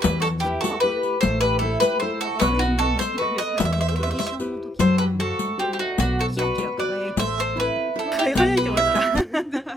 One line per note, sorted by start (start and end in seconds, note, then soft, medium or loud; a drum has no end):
0.00 0.43 E3 medium
0.00 0.20 G4 medium
0.00 0.21 B4 medium
0.00 riq medium
0.04 0.56 E2 medium
0.20 0.26 F#4 medium
0.20 0.27 A4 medium
0.24 riq soft
0.40 0.61 E4 medium
0.40 0.76 E4 soft
0.40 0.61 G4 medium
0.45 0.76 G4 soft
0.45 0.76 B4 soft
0.61 0.80 F#4 medium
0.61 0.80 A4 medium
0.61 riq soft
0.80 1.15 E4 soft
0.80 1.19 G4 medium
0.80 1.16 G4 soft
0.80 1.19 B4 medium
0.80 1.16 B4 soft
1.03 riq soft
1.20 1.75 A1 medium
1.20 1.61 A3 medium
1.20 1.40 A4 medium
1.20 1.40 C5 medium
1.20 riq medium
1.41 1.60 G4 medium
1.41 1.59 B4 medium
1.41 riq soft
1.59 1.93 E4 soft
1.59 1.80 E4 medium
1.59 1.79 A4 medium
1.59 1.94 A4 soft
1.59 1.94 C5 soft
1.80 2.00 G4 medium
1.80 1.99 B4 loud
1.80 riq medium
2.00 2.34 E4 soft
2.00 2.20 A4 medium
2.00 2.34 A4 soft
2.00 2.20 C5 medium
2.00 2.35 C5 medium
2.20 2.38 F#4 medium
2.20 2.39 A4 medium
2.39 2.93 B1 medium
2.39 2.80 B3 medium
2.39 2.59 F#4 medium
2.39 2.59 B4 loud
2.39 riq medium
2.59 2.77 D#4 medium
2.59 2.79 F#4 medium
2.59 riq soft
2.78 2.98 F#4 medium
2.78 2.99 A4 loud
2.78 3.12 A4 soft
2.78 3.12 B4 soft
2.78 3.12 D#5 soft
2.98 3.17 A4 medium
2.98 3.17 C5 medium
2.98 riq soft
3.18 3.38 F#4 medium
3.18 3.52 A4 soft
3.18 3.38 B4 medium
3.18 3.53 B4 soft
3.18 3.53 D#5 medium
3.38 3.56 B4 medium
3.38 3.58 D#5 loud
3.38 riq soft
3.57 4.12 E2 medium
3.57 3.98 E3 medium
3.57 3.66 B4 medium
3.57 3.64 E5 medium
3.57 riq medium
3.65 3.72 C5 soft
3.65 3.71 E5 medium
3.73 3.79 C5 medium
3.73 3.79 E5 medium
3.80 3.88 C5 soft
3.80 3.87 E5 medium
3.88 3.96 C5 soft
3.88 3.95 E5 medium
3.96 4.31 E4 soft
3.96 4.31 G4 soft
3.96 4.01 C5 soft
3.96 4.02 E5 soft
4.00 4.32 B4 soft
4.00 4.09 C5 medium
4.00 4.10 E5 medium
4.10 4.18 C5 soft
4.10 4.17 E5 medium
4.19 4.25 C5 medium
4.19 4.25 E5 medium
4.19 riq soft
4.26 4.34 C5 medium
4.26 4.34 E5 medium
4.40 4.72 E4 soft
4.40 4.72 G4 soft
4.40 4.72 B4 soft
4.40 riq soft
4.79 5.31 F#2 medium
4.79 5.18 F#3 medium
4.79 4.99 A4 medium
4.79 4.98 C5 medium
4.79 riq medium
4.98 5.06 G4 medium
4.98 5.04 B4 medium
5.19 5.51 F#4 soft
5.19 5.57 F#4 medium
5.19 5.51 A4 soft
5.19 5.57 A4 medium
5.19 5.51 C5 soft
5.39 riq soft
5.58 5.73 C4 medium
5.58 5.90 F#4 soft
5.58 5.72 G4 medium
5.58 5.90 A4 soft
5.58 5.90 C5 soft
5.72 5.78 E4 soft
5.72 5.79 G4 medium
5.79 5.97 D#4 medium
5.79 5.99 F#4 medium
5.98 6.50 B1 medium
5.98 6.37 B3 medium
5.98 6.18 D4 medium
5.98 6.20 F#4 medium
5.98 riq medium
6.19 6.24 F#4 medium
6.19 6.26 A4 medium
6.37 6.69 F#4 soft
6.37 6.76 F#4 medium
6.37 6.69 B4 soft
6.37 6.79 B4 medium
6.37 6.69 D5 soft
6.58 riq soft
6.78 7.09 F#4 soft
6.78 7.09 B4 soft
6.78 7.15 B4 medium
6.78 7.10 D5 soft
6.78 7.19 D5 medium
7.16 7.68 A1 medium
7.16 7.55 A3 medium
7.16 7.37 C5 medium
7.16 7.39 E5 medium
7.16 riq medium
7.38 7.56 A4 medium
7.38 7.59 C5 medium
7.56 7.88 C4 soft
7.56 7.88 E4 soft
7.56 7.94 E4 medium
7.56 7.88 A4 soft
7.60 7.95 B4 medium
7.95 8.27 E4 soft
7.95 8.14 E4 medium
7.95 8.28 A4 soft
7.95 8.16 A4 medium
7.95 8.28 C5 soft
8.17 8.22 E4 medium
8.17 8.24 G4 medium
8.35 8.87 B1 medium
8.35 8.74 B3 medium
8.35 8.42 E4 medium
8.35 8.43 G4 loud
8.35 riq soft
8.57 8.75 G4 medium
8.57 8.75 B4 medium
8.76 9.07 E4 soft
8.76 9.07 G4 soft
8.76 9.12 B4 medium
8.76 9.08 B4 soft
8.76 9.13 E5 loud
8.95 riq soft
9.15 9.21 F#1 medium
9.15 9.21 B3 medium
9.15 9.21 D#5 medium
9.15 9.21 F#5 medium
9.15 riq soft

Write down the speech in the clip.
なんかすっごい明るい方でいろんなバージョンを歌ってくれたり、オーディションの時ももう本当にキラキラ輝いてましたよ。すごい輝いてました はい